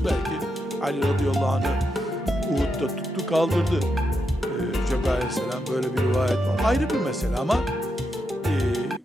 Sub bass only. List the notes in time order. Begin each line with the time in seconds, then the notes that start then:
0.10 G1
1.03 G2
1.65 C2
2.27 G1
2.57 G1
3.50 G2
3.82 C2
4.12 G1
4.28 F1
4.74 G1
5.05 G1
5.97 G2
6.60 C2
7.21 G1
7.52 G1
8.45 G2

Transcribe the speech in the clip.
Belki Ali radıyallahu anh'ı Uhud'da tuttu kaldırdı. Ee, Cebrail aleyhisselam böyle bir rivayet var. Ayrı bir mesele ama e,